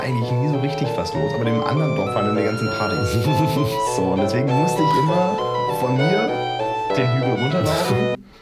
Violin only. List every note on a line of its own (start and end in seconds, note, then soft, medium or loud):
0.09 0.23 B5 medium
0.23 0.55 A5 medium
0.53 0.86 G5 medium
0.84 1.16 A5 medium
1.14 1.45 A#5 loud
1.46 1.78 C6 loud
1.77 2.08 D6 medium
2.07 2.36 E6 medium
2.37 3.25 F6 loud
3.27 3.56 A5 loud
3.57 3.63 C6 loud
3.72 3.88 B5 loud
3.87 4.16 A5 loud
4.17 4.25 G5 loud
4.48 4.77 A5 loud
4.78 5.07 B5 loud
5.08 5.40 A5 loud
5.38 5.56 C6 loud
5.54 5.70 B5 loud
5.69 5.98 A5 loud
5.98 6.28 F#5 loud
6.30 6.61 G5 loud
6.59 6.92 A5 loud
6.90 7.24 E5 loud
7.22 7.37 G5 loud
7.37 7.52 F#5 loud
7.52 7.86 E5 loud
7.84 8.15 D#5 loud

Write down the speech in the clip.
eigentlich nie so richtig was los. Aber in dem anderen Dorf waren dann die ganzen Partys. so, und deswegen musste ich immer von mir den Hügel runterlaufen,